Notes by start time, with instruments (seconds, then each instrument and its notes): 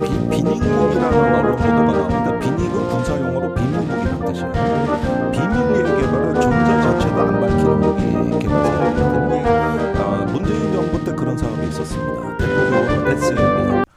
Already playing: trombone section G3, woodwind section G4
0.12 tuba A#1, concert bass drum, snare
0.29 french horn section D#4 G4 A#4, cornet D#5
0.44 french horn section D#4 G4 A#4, cornet D#5, snare
0.61 tuba D2, trombone section G#3, woodwind section G#4, concert bass drum, snare, crash
0.77 french horn section F4 B4, cornet G#5
0.94 trombone section B3, french horn section F4 B4, woodwind section B4, cornet G#5
1.10 tuba D2, trombone section A#3, woodwind section A#4, concert bass drum, snare
1.27 french horn section F4 B4, cornet G#5
1.43 trombone section G#3, french horn section F4 B4, woodwind section G#4, cornet G#5
1.59 tuba D#2, trombone section A#3, woodwind section A#4, concert bass drum, snare
1.75 french horn section D#4 G4 A#4, cornet D#5
1.91 trombone section G3, french horn section D#4 G4 A#4, woodwind section G4, cornet D#5, snare
2.09 tuba A#1, trombone section A#3, woodwind section A#4, concert bass drum, snare
2.26 french horn section D#4 G4 A#4, cornet D#5
2.40 trombone section G3, french horn section D#4 G4 A#4, woodwind section G4, cornet D#5, snare
2.57 tuba A#1, trombone section F3, woodwind section F4, concert bass drum, snare
2.75 french horn section D4 F4 A#4, cornet F5
2.90 french horn section D4 F4 A#4, cornet F5
3.07 tuba F2, concert bass drum, snare
3.24 french horn section D4 F4 A#4, cornet F5
3.40 french horn section D4 F4 A#4, cornet F5
3.56 tuba A#1, trombone section G3, woodwind section G4, concert bass drum, snare
3.72 trombone section G#3, french horn section D4 F4 A#4, woodwind section G#4, cornet F5
3.88 trombone section A#3, french horn section D4 F4 A#4, woodwind section A#4, cornet F5
4.05 tuba F2, trombone section C4, woodwind section C5, concert bass drum, snare
4.21 french horn section D4 F4 A#4, trombone section D4, woodwind section D5, cornet F5
4.36 trombone section C4, french horn section D4 F4 A#4, woodwind section C5, cornet F5
4.54 tuba D#2, trombone section A#3, woodwind section A#4, concert bass drum, snare, crash
4.71 french horn section D#4 G4 A#4, cornet D#5
4.87 trombone section D4, french horn section D#4 G4 A#4, woodwind section D5, cornet D#5
5.03 tuba A#1, trombone section C4, woodwind section C5, concert bass drum, snare
5.19 french horn section D#4 G4 A#4, cornet D#5
5.36 trombone section A#3, french horn section D#4 G4 A#4, woodwind section A#4, cornet D#5
5.52 tuba D#2, trombone section B3, woodwind section B4, concert bass drum, snare
5.69 french horn section F4 G#4, cornet D5
5.85 trombone section G3, french horn section F4 G#4, woodwind section G4, cornet D5, snare
6.01 tuba D#2, trombone section G#3, woodwind section G#4, concert bass drum, snare
6.18 french horn section F4 G#4, cornet D5
6.33 trombone section B3, french horn section F4 G#4, woodwind section B4, cornet D5, snare
6.50 tuba D#2, trombone section A#3, woodwind section A#4, concert bass drum, snare
6.68 french horn section D#4 G4 A#4, cornet D#5
6.83 trombone section F3, french horn section D#4 G4 A#4, woodwind section F4, cornet D#5
6.99 tuba A#1, trombone section G3, woodwind section G4, concert bass drum, snare
7.17 french horn section D#4 G4 A#4, cornet D#5
7.33 french horn section D#4 G4 A#4, cornet D#5
7.49 tuba D#2, concert bass drum, snare
7.65 french horn section D#4 G4 A#4, cornet D#5
7.82 french horn section D#4 G4 A#4, cornet D#5, snare
7.98 tuba A#1, concert bass drum, snare
8.14 french horn section D#4 G4 A#4, cornet D#5
8.30 french horn section D#4 G4 A#4, cornet D#5, snare
8.47 tuba D2, trombone section D4, woodwind section D5, concert bass drum, snare, crash
8.63 french horn section F4 G#4 B4, cornet G#5
8.80 trombone section A#3, french horn section F4 G#4 B4, woodwind section A#4, cornet G#5
8.96 tuba D2, trombone section B3, woodwind section B4, concert bass drum, snare
9.12 french horn section F4 G#4 B4, cornet G#5
9.28 trombone section B3, french horn section F4 G#4 B4, woodwind section B4, cornet G#5
9.44 tuba D#2, trombone section A#3, woodwind section A#4, concert bass drum, snare
9.61 french horn section D#4 G4 A#4, cornet D#5
9.78 trombone section G3, french horn section D#4 G4 A#4, woodwind section G4, cornet D#5, snare
9.94 tuba A#1, trombone section G3, woodwind section G4, concert bass drum, snare
10.11 french horn section D4 F4 A#4, cornet F5
10.27 trombone section F3, french horn section D4 F4 A#4, woodwind section F4, cornet F5, snare
10.43 tuba D#2, trombone section D#3, woodwind section D#4, concert bass drum, snare
10.59 french horn section D#4 G4 A#4, cornet D#5
10.76 french horn section D#4 G4 A#4, cornet D#5
10.92 tuba A#1, concert bass drum, snare
11.09 french horn section D#4 G4 A#4, cornet D#5
11.25 french horn section D#4 G4 A#4, cornet D#5
11.41 tuba D#2, concert bass drum, snare
11.57 french horn section D#4 G4 A#4, cornet D#5
11.73 french horn section D#4 G4 A#4, cornet D#5
11.90 tuba A#1, cornet C5, woodwind section C5, concert bass drum, snare
12.07 french horn section D#4 G4 A#4
12.23 french horn section D#4 G4 A#4, woodwind section A#4, cornet A#4
12.39 tuba G1, euphonium G4, cornet B4, woodwind section B4, concert bass drum, snare, crash
12.56 french horn section F3 D4 G4
12.72 french horn section F3 D4 G4, trombone section G3 F4, cornet C5, woodwind section C5
12.88 tuba D2, euphonium D4, cornet D5, woodwind section D5, concert bass drum, snare
13.04 french horn section F3 D4 G4, cornet B4, woodwind section B4
13.21 french horn section F3 D4 G4, trombone section G3 F4, cornet C5, woodwind section C5
13.37 tuba G1, euphonium B3, cornet D5, woodwind section D5, concert bass drum, snare
13.55 french horn section F3 D4 G4
13.71 french horn section F3 D4 G4, trombone section G3 F4, cornet G4, woodwind section G4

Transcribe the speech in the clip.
비, 비닉 무기라는 언론 보도가 나오는데 비닉은 군사 용어로 비밀 무기란 뜻이에요. 예. 비밀리에 개발에 존재 자체도 안 밝히는 무기 개발 사업이거든요. 예. 어, 문재인 정부 때 그런 사업이 있었습니다. 대표적으로 SLBM,